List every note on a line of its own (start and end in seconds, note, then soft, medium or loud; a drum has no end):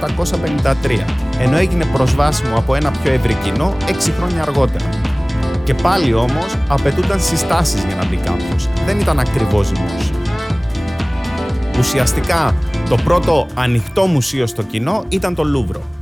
0.00 0.57 D4 medium
0.00 0.56 G4 medium
0.00 0.54 E5 medium
0.09 0.26 E2 medium
0.09 0.47 B3 medium
0.09 0.47 D4 medium
0.09 0.45 G4 loud
0.09 kick loud
0.09 snare loud
0.09 closed hi-hat medium
0.22 0.31 G3 medium
0.22 0.31 B3 medium
0.22 0.31 D4 medium
0.22 0.31 A4 medium
0.22 closed hi-hat soft
0.33 0.43 E1 medium
0.33 0.80 F3 medium
0.33 0.80 A3 medium
0.33 0.81 C4 medium
0.33 0.81 E4 loud
0.33 open hi-hat medium
0.46 0.59 D4 medium
0.46 0.58 G4 medium
0.46 snare medium
0.46 closed hi-hat medium
0.58 0.67 D2 loud
0.58 0.82 F3 loud
0.58 2.55 C4 medium
0.58 0.82 C4 medium
0.58 0.83 E4 loud
0.58 0.84 A4 loud
0.58 2.55 E5 medium
0.58 kick loud
0.58 closed hi-hat medium
0.58 crash medium
0.58 tambourine medium
0.72 closed hi-hat soft
0.72 tambourine soft
0.83 1.08 A1 loud
0.83 0.98 F3 medium
0.83 1.07 F3 medium
0.83 0.98 A3 medium
0.83 0.98 C4 medium
0.83 1.07 C4 medium
0.83 0.98 E4 medium
0.83 1.08 E4 medium
0.83 1.08 A4 medium
0.83 open hi-hat loud
0.96 closed hi-hat medium
0.96 tambourine medium
0.96 high conga medium
1.08 1.25 D2 medium
1.08 1.31 F3 medium
1.08 1.32 C4 medium
1.08 1.32 E4 loud
1.08 1.33 A4 loud
1.08 kick loud
1.08 snare loud
1.08 closed hi-hat medium
1.08 tambourine medium
1.21 1.43 F3 medium
1.21 1.43 A3 medium
1.21 1.43 C4 medium
1.21 1.43 E4 medium
1.21 tambourine soft
1.32 1.50 A1 medium
1.32 1.46 F3 medium
1.32 1.46 C4 medium
1.32 1.45 E4 medium
1.32 1.45 A4 medium
1.32 open hi-hat medium
1.32 low conga medium
1.45 1.79 F3 loud
1.45 1.79 A3 medium
1.45 1.80 C4 medium
1.45 1.57 C4 medium
1.45 1.57 E4 medium
1.45 1.80 G4 loud
1.45 1.58 A4 medium
1.45 closed hi-hat medium
1.45 tambourine medium
1.57 1.67 D2 loud
1.57 1.70 F3 medium
1.57 1.71 C4 medium
1.57 1.70 E4 medium
1.57 1.69 A4 medium
1.57 kick loud
1.57 closed hi-hat medium
1.57 tambourine medium
1.70 1.81 C4 soft
1.70 1.82 E4 medium
1.70 1.82 A4 medium
1.70 closed hi-hat soft
1.70 tambourine soft
1.70 high conga medium
1.82 1.91 A1 loud
1.82 2.17 F3 medium
1.82 2.06 F3 medium
1.82 2.17 A3 medium
1.82 2.17 C4 medium
1.82 2.06 C4 medium
1.82 2.17 E4 loud
1.82 2.07 E4 medium
1.82 2.07 A4 medium
1.82 open hi-hat loud
1.96 closed hi-hat medium
1.96 tambourine medium
2.07 2.16 D2 loud
2.07 2.45 F3 medium
2.07 2.45 C4 loud
2.07 2.44 E4 loud
2.07 2.44 A4 loud
2.07 kick loud
2.07 snare loud
2.07 closed hi-hat medium
2.07 tambourine medium
2.20 2.29 F3 medium
2.20 2.29 A3 medium
2.20 2.29 C4 medium
2.20 2.29 F4 loud
2.20 tambourine soft
2.32 2.41 A1 medium
2.32 2.62 A3 medium
2.32 2.62 A4 loud
2.32 open hi-hat medium
2.32 high conga medium
2.45 2.56 C4 soft
2.45 2.56 E4 medium
2.45 2.57 A4 medium
2.45 closed hi-hat medium
2.45 tambourine medium
2.56 2.66 E2 medium
2.56 2.79 B3 medium
2.56 4.53 D4 medium
2.56 2.80 D4 loud
2.56 4.53 G4 medium
2.56 2.81 G4 loud
2.56 13.31 E5 medium
2.56 kick loud
2.56 closed hi-hat medium
2.56 tambourine medium
2.70 closed hi-hat soft
2.70 tambourine soft
2.81 3.08 E1 loud
2.81 2.96 G3 medium
2.81 3.04 B3 medium
2.81 2.96 B3 medium
2.81 3.05 D4 medium
2.81 2.97 D4 medium
2.81 2.97 E4 medium
2.81 3.06 G4 medium
2.81 open hi-hat loud
2.94 closed hi-hat medium
2.94 tambourine medium
2.94 high conga medium
3.05 3.24 E2 medium
3.05 3.29 B3 medium
3.05 3.56 B3 medium
3.05 3.30 D4 medium
3.05 3.56 B4 loud
3.05 kick loud
3.05 snare loud
3.05 closed hi-hat medium
3.05 tambourine medium
3.19 3.41 G3 medium
3.19 3.41 B3 medium
3.19 3.41 D4 medium
3.19 3.41 E4 medium
3.19 tambourine soft
3.30 3.48 E1 medium
3.30 3.44 B3 medium
3.30 3.44 D4 medium
3.30 3.42 G4 medium
3.30 open hi-hat loud
3.30 low conga loud
3.43 3.78 G3 loud
3.43 3.78 B3 medium
3.43 3.78 D4 medium
3.43 3.54 D4 medium
3.43 3.55 G4 medium
3.43 3.78 A4 loud
3.43 closed hi-hat medium
3.43 tambourine medium
3.55 3.65 E2 loud
3.55 3.69 B3 medium
3.55 3.69 D4 medium
3.55 3.67 G4 medium
3.55 kick loud
3.55 closed hi-hat medium
3.55 tambourine medium
3.68 3.79 D4 medium
3.68 3.80 G4 medium
3.68 closed hi-hat soft
3.68 tambourine soft
3.68 high conga medium
3.80 3.90 E1 loud
3.80 4.03 G3 medium
3.80 4.16 G3 medium
3.80 4.03 B3 medium
3.80 4.16 B3 medium
3.80 4.04 D4 medium
3.80 4.16 D4 medium
3.80 4.16 E4 loud
3.80 4.03 G4 medium
3.80 4.04 G4 medium
3.80 snare medium
3.80 open hi-hat loud
3.94 muted fingered electric bass stroke soft
3.94 closed hi-hat medium
3.94 tambourine medium
4.04 4.14 E2 medium
4.04 4.43 A3 medium
4.04 4.43 B3 medium
4.04 4.43 D4 medium
4.04 4.41 G4 loud
4.04 4.43 A4 loud
4.04 kick loud
4.04 snare loud
4.04 closed hi-hat medium
4.18 4.27 G3 medium
4.18 4.27 B3 medium
4.18 4.27 D4 medium
4.18 4.27 G4 loud
4.18 tambourine soft
4.30 4.39 E1 medium
4.30 open hi-hat medium
4.30 high conga loud
4.42 4.55 D4 soft
4.42 4.55 G4 medium
4.42 closed hi-hat medium
4.42 tambourine medium
4.54 4.64 D2 loud
4.54 4.78 F3 loud
4.54 6.51 C4 medium
4.54 4.79 C4 medium
4.54 4.79 E4 loud
4.54 4.80 A4 loud
4.54 kick loud
4.54 closed hi-hat medium
4.54 tambourine medium
4.68 closed hi-hat soft
4.68 tambourine soft
4.79 5.05 A1 loud
4.79 5.03 F3 medium
4.79 4.95 F3 medium
4.79 4.95 A3 medium
4.79 5.03 C4 medium
4.79 4.95 C4 medium
4.79 4.95 E4 medium
4.79 5.04 E4 medium
4.79 5.04 A4 medium
4.79 open hi-hat loud
4.92 closed hi-hat medium
4.92 tambourine medium
4.92 high conga loud
5.04 5.22 D2 medium
5.04 5.28 F3 medium
5.04 5.29 C4 medium
5.04 5.29 E4 loud
5.04 5.30 A4 loud
5.04 kick loud
5.04 snare loud
5.04 closed hi-hat medium
5.04 tambourine medium
5.17 5.39 F3 medium
5.17 5.40 A3 medium
5.17 5.40 C4 medium
5.17 5.40 E4 medium
5.17 tambourine soft
5.29 5.47 A1 medium
5.29 5.42 F3 medium
5.29 5.43 C4 medium
5.29 5.42 E4 medium
5.29 5.41 A4 medium
5.29 open hi-hat loud
5.29 low conga medium
5.42 5.76 F3 loud
5.42 5.76 A3 medium
5.42 5.76 C4 medium
5.42 5.53 C4 soft
5.42 5.53 E4 medium
5.42 5.76 G4 loud
5.42 5.54 A4 medium
5.42 closed hi-hat medium
5.42 tambourine medium
5.53 5.63 D2 loud
5.53 5.67 F3 medium
5.53 5.67 C4 medium
5.53 5.66 E4 medium
5.53 5.65 A4 medium
5.53 kick loud
5.53 closed hi-hat medium
5.53 tambourine medium
5.66 5.78 C4 medium
5.66 5.78 E4 medium
5.66 5.79 A4 medium
5.66 closed hi-hat soft
5.66 tambourine soft
5.66 high conga medium
5.78 5.88 A1 loud
5.78 6.02 F3 medium
5.78 6.14 F3 medium
5.78 6.14 A3 medium
5.78 6.02 C4 medium
5.78 6.14 C4 medium
5.78 6.14 E4 medium
5.78 6.02 E4 medium
5.78 6.03 A4 medium
5.78 open hi-hat loud
5.92 closed hi-hat medium
5.92 tambourine medium
6.03 6.13 D2 medium
6.03 6.41 F3 medium
6.03 6.42 C4 medium
6.03 6.41 E4 medium
6.03 6.40 A4 loud
6.03 kick loud
6.03 snare loud
6.03 closed hi-hat medium
6.03 tambourine medium
6.16 6.25 F3 medium
6.16 6.25 A3 medium
6.16 6.25 C4 medium
6.16 6.26 F4 loud
6.16 tambourine soft
6.28 6.37 A1 medium
6.28 6.59 A3 medium
6.28 6.59 A4 loud
6.28 open hi-hat loud
6.28 high conga loud
6.41 6.52 C4 soft
6.41 6.53 E4 medium
6.41 6.53 A4 medium
6.41 closed hi-hat medium
6.41 tambourine medium
6.52 6.62 E2 loud
6.52 6.76 B3 loud
6.52 6.77 D4 loud
6.52 8.50 D4 medium
6.52 8.50 G4 medium
6.52 6.78 G4 loud
6.52 kick loud
6.52 closed hi-hat medium
6.52 tambourine medium
6.67 closed hi-hat soft
6.67 tambourine soft
6.77 7.05 E1 loud
6.77 6.93 G3 medium
6.77 7.01 B3 medium
6.77 6.93 B3 medium
6.77 6.93 D4 medium
6.77 7.01 D4 medium
6.77 6.93 E4 medium
6.77 7.02 G4 medium
6.77 open hi-hat loud
6.91 closed hi-hat medium
6.91 tambourine medium
6.91 high conga medium
7.02 7.20 E2 medium
7.02 7.26 B3 medium
7.02 7.53 B3 medium
7.02 7.27 D4 medium
7.02 7.28 G4 loud
7.02 7.53 B4 medium
7.02 kick loud
7.02 snare loud
7.02 closed hi-hat medium
7.02 tambourine medium
7.16 7.38 G3 medium
7.16 7.38 B3 medium
7.16 7.38 D4 medium
7.16 7.38 E4 medium
7.16 tambourine soft
7.27 7.45 E1 medium
7.27 7.41 B3 medium
7.27 7.41 D4 medium
7.27 7.39 G4 medium
7.27 open hi-hat loud
7.27 low conga medium
7.40 7.75 G3 medium
7.40 7.75 B3 medium
7.40 7.75 D4 medium
7.40 7.52 D4 medium
7.40 7.52 G4 medium
7.40 7.75 A4 loud
7.40 closed hi-hat medium
7.40 tambourine medium
7.52 7.62 E2 loud
7.52 7.65 B3 medium
7.52 7.66 D4 medium
7.52 7.64 G4 medium
7.52 kick loud
7.52 closed hi-hat medium
7.65 7.76 D4 medium
7.65 7.77 G4 medium
7.65 closed hi-hat soft
7.65 tambourine soft
7.65 high conga medium
7.76 7.86 E1 loud
7.76 7.87 G3 medium
7.76 8.00 B3 medium
7.76 7.87 B3 medium
7.76 8.01 D4 medium
7.76 7.87 D4 medium
7.76 7.87 E4 medium
7.76 8.02 G4 medium
7.76 snare medium
7.76 open hi-hat loud
7.90 muted fingered electric bass stroke soft
7.90 closed hi-hat medium
7.90 tambourine medium
8.02 8.11 E2 loud
8.02 8.40 B3 medium
8.02 8.40 D4 loud
8.02 8.38 G4 loud
8.02 kick loud
8.02 snare loud
8.02 closed hi-hat medium
8.02 tambourine medium
8.15 8.24 G3 medium
8.15 8.24 B3 medium
8.15 8.24 D4 medium
8.15 8.24 A4 medium
8.15 tambourine soft
8.27 8.36 E1 medium
8.27 8.74 F3 loud
8.27 8.74 A3 medium
8.27 8.74 C4 medium
8.27 8.74 E4 loud
8.27 open hi-hat loud
8.27 high conga medium
8.40 8.52 D4 soft
8.40 8.52 G4 medium
8.40 closed hi-hat medium
8.40 tambourine medium
8.51 8.61 D2 loud
8.51 8.75 F3 loud
8.51 10.48 C4 medium
8.51 8.76 C4 loud
8.51 8.76 E4 loud
8.51 8.77 A4 loud
8.51 kick loud
8.51 closed hi-hat medium
8.51 tambourine medium
8.65 closed hi-hat soft
8.65 tambourine soft
8.76 9.01 A1 loud
8.76 8.91 F3 medium
8.76 9.00 F3 medium
8.76 8.91 A3 medium
8.76 8.91 C4 medium
8.76 9.01 C4 medium
8.76 8.92 E4 medium
8.76 9.01 E4 medium
8.76 9.02 A4 medium
8.76 open hi-hat loud
8.89 closed hi-hat medium
8.89 tambourine medium
8.89 high conga loud
9.01 9.19 D2 medium
9.01 9.24 F3 medium
9.01 9.25 C4 loud
9.01 9.26 E4 loud
9.01 9.26 A4 loud
9.01 kick loud
9.01 snare loud
9.01 closed hi-hat medium
9.01 tambourine medium
9.14 9.36 F3 medium
9.14 9.36 A3 medium
9.14 9.36 C4 medium
9.14 9.36 E4 medium
9.14 tambourine soft
9.25 9.43 A1 medium
9.25 9.39 F3 medium
9.25 9.39 C4 medium
9.25 9.39 E4 medium
9.25 9.38 A4 medium
9.25 open hi-hat loud
9.25 low conga medium
9.38 9.73 F3 loud
9.38 9.73 A3 medium
9.38 9.73 C4 medium
9.38 9.50 C4 medium
9.38 9.51 E4 medium
9.38 9.73 G4 loud
9.38 9.51 A4 medium
9.38 closed hi-hat medium
9.38 tambourine medium
9.51 9.60 D2 loud
9.51 9.64 F3 medium
9.51 9.64 C4 medium
9.51 9.63 E4 medium
9.51 9.62 A4 medium
9.51 kick loud
9.51 closed hi-hat medium
9.51 tambourine medium
9.63 9.74 C4 medium
9.63 9.75 E4 medium
9.63 9.75 A4 medium
9.63 closed hi-hat soft
9.63 tambourine soft
9.63 high conga medium
9.75 9.85 A1 loud
9.75 9.99 F3 medium
9.75 10.10 F3 medium
9.75 10.10 A3 medium
9.75 10.10 C4 medium
9.75 9.99 C4 medium
9.75 10.11 E4 loud
9.75 10.00 E4 medium
9.75 10.00 A4 medium
9.75 open hi-hat loud
9.88 closed hi-hat medium
9.88 tambourine medium
10.00 10.09 D2 medium
10.00 10.38 C4 loud
10.00 10.38 E4 loud
10.00 10.36 A4 loud
10.00 kick loud
10.00 snare loud
10.00 closed hi-hat medium
10.13 10.22 F3 medium
10.13 10.22 A3 medium
10.13 10.22 C4 medium
10.13 10.22 F4 loud
10.13 tambourine soft
10.25 10.34 A1 medium
10.25 10.55 A3 medium
10.25 10.55 A4 loud
10.25 open hi-hat loud
10.25 high conga medium
10.38 10.49 C4 medium
10.38 10.50 E4 medium
10.38 10.50 A4 medium
10.38 closed hi-hat medium
10.38 tambourine medium
10.50 10.59 E2 medium
10.50 10.74 B3 medium
10.50 12.47 D4 medium
10.50 10.75 D4 loud
10.50 12.47 G4 medium
10.50 10.75 G4 loud
10.50 kick loud
10.50 closed hi-hat medium
10.50 tambourine medium
10.63 closed hi-hat soft
10.63 tambourine soft
10.74 11.01 E1 loud
10.74 10.90 G3 medium
10.74 10.90 B3 medium
10.74 10.98 B3 medium
10.74 10.90 D4 medium
10.74 10.99 D4 medium
10.74 10.90 E4 medium
10.74 11.00 G4 medium
10.74 open hi-hat loud
10.88 closed hi-hat medium
10.88 tambourine medium
10.88 high conga medium
10.99 11.17 E2 medium
10.99 11.49 B3 medium
10.99 11.23 B3 medium
10.99 11.24 D4 loud
10.99 11.25 G4 loud
10.99 11.49 B4 medium
10.99 kick loud
10.99 snare loud
10.99 closed hi-hat medium
10.99 tambourine medium
11.13 11.34 G3 medium
11.13 11.35 B3 medium
11.13 11.35 D4 medium
11.13 11.35 E4 medium
11.13 tambourine soft
11.24 11.42 E1 medium
11.24 11.38 B3 medium
11.24 11.38 D4 medium
11.24 11.36 G4 medium
11.24 open hi-hat medium
11.24 low conga medium
11.37 11.71 G3 loud
11.37 11.71 B3 medium
11.37 11.72 D4 medium
11.37 11.49 D4 medium
11.37 11.49 G4 medium
11.37 11.72 A4 loud
11.37 closed hi-hat medium
11.37 tambourine medium
11.49 11.58 E2 loud
11.49 11.62 B3 medium
11.49 11.62 D4 medium
11.49 11.61 G4 medium
11.49 kick loud
11.49 closed hi-hat medium
11.49 tambourine medium
11.62 11.74 D4 medium
11.62 11.74 G4 medium
11.62 closed hi-hat soft
11.62 tambourine soft
11.62 high conga medium
11.74 11.83 E1 loud
11.74 12.09 G3 medium
11.74 11.97 G3 medium
11.74 11.97 B3 medium
11.74 12.09 B3 medium
11.74 12.09 D4 medium
11.74 11.98 D4 medium
11.74 12.09 E4 loud
11.74 11.97 G4 medium
11.74 11.99 G4 medium
11.74 snare medium
11.74 open hi-hat loud
11.87 muted fingered electric bass stroke soft
11.87 closed hi-hat medium
11.87 tambourine medium
11.98 12.08 E2 medium
11.98 12.37 A3 medium
11.98 12.37 B3 loud
11.98 12.37 D4 loud
11.98 12.35 G4 loud
11.98 12.37 A4 loud
11.98 kick loud
11.98 snare loud
11.98 closed hi-hat medium
11.98 tambourine medium
12.12 12.20 G3 medium
12.12 12.20 B3 medium
12.12 12.20 D4 medium
12.12 12.21 G4 loud
12.12 tambourine soft
12.24 12.33 E1 medium
12.24 open hi-hat medium
12.24 high conga medium
12.37 12.49 D4 medium
12.37 12.48 G4 medium
12.37 closed hi-hat medium
12.37 tambourine medium
12.48 12.57 D2 loud
12.48 12.72 F3 loud
12.48 13.31 C4 medium
12.48 12.72 C4 loud
12.48 12.73 E4 loud
12.48 12.74 A4 loud
12.48 kick loud
12.48 closed hi-hat medium
12.48 tambourine medium
12.62 closed hi-hat soft
12.62 tambourine soft
12.73 12.98 A1 loud
12.73 12.97 F3 medium
12.73 12.88 F3 medium
12.73 12.88 A3 medium
12.73 12.88 C4 medium
12.73 12.97 C4 medium
12.73 12.88 E4 medium
12.73 12.98 E4 medium
12.73 12.98 A4 medium
12.73 open hi-hat loud
12.86 closed hi-hat medium
12.86 tambourine medium
12.86 high conga loud
12.98 13.15 D2 medium
12.98 13.21 F3 medium
12.98 13.22 C4 medium
12.98 13.22 E4 loud
12.98 13.23 A4 loud
12.98 kick loud
12.98 snare loud
12.98 closed hi-hat medium
12.98 tambourine medium
13.11 13.31 F3 medium
13.11 13.31 A3 medium
13.11 13.31 C4 medium
13.11 13.31 E4 loud
13.11 tambourine soft
13.22 13.31 A1 medium
13.22 13.31 F3 medium
13.22 13.31 C4 medium
13.22 13.31 E4 medium
13.22 13.31 A4 medium
13.22 open hi-hat medium
13.22 low conga medium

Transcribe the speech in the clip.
1753, ενώ έγινε προσβάσιμο από ένα πιο ευρύ κοινό 6 χρόνια αργότερα. Και πάλι όμως απαιτούνταν συστάσεις για να μπει κάποιος, δεν ήταν ακριβώς δημόσιο. Ουσιαστικά το πρώτο ανοιχτό μουσείο στο κοινό ήταν το Λούβρο,